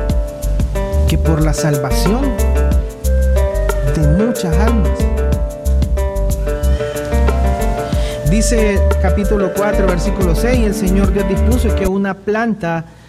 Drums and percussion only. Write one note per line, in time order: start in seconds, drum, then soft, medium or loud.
0.10 kick loud
0.10 shaker soft
0.28 shaker soft
0.43 shaker medium
0.60 kick medium
0.60 shaker soft
0.76 shaker soft
0.93 shaker soft
1.08 kick medium
1.08 shaker medium
1.26 shaker soft
1.41 shaker soft
1.59 shaker soft
1.74 shaker medium
1.91 shaker soft
2.06 cross-stick medium
2.06 shaker soft
2.24 shaker soft
2.39 shaker medium
2.57 shaker soft
2.71 kick loud
2.71 shaker soft
2.90 shaker soft
3.05 shaker medium
3.22 shaker soft
3.37 shaker soft
3.55 shaker soft
3.69 cross-stick medium
3.69 shaker medium
3.87 shaker soft
4.03 shaker soft
4.35 shaker medium
4.53 shaker soft
4.67 cross-stick medium
4.67 shaker soft
4.85 shaker soft
5.00 kick medium
5.00 shaker medium
5.17 shaker soft
5.32 kick loud
5.32 shaker soft
5.50 shaker soft
5.65 shaker medium
5.82 kick medium
5.82 shaker soft
5.98 shaker soft
6.16 shaker soft
6.30 kick medium
6.30 shaker medium
6.49 shaker soft
6.63 shaker soft
6.96 shaker medium
7.14 shaker soft
7.28 cross-stick medium
7.28 shaker soft
7.46 shaker soft
7.61 shaker medium
7.79 shaker soft
7.93 kick loud
7.93 shaker soft
8.11 shaker soft
8.26 shaker medium
8.44 shaker soft
8.59 shaker soft
8.76 shaker soft
8.91 cross-stick medium
8.91 shaker medium
9.09 shaker soft
9.24 shaker soft
9.57 shaker medium
9.74 shaker soft
9.89 cross-stick medium
9.89 shaker soft
10.07 shaker soft
10.21 kick loud
10.21 shaker medium
10.39 shaker soft
10.54 kick loud
10.54 shaker soft
10.72 shaker soft
10.87 shaker medium
11.04 kick loud
11.04 shaker soft
11.19 shaker soft
11.37 shaker soft
11.52 kick medium
11.52 shaker medium
11.69 shaker soft
11.85 shaker soft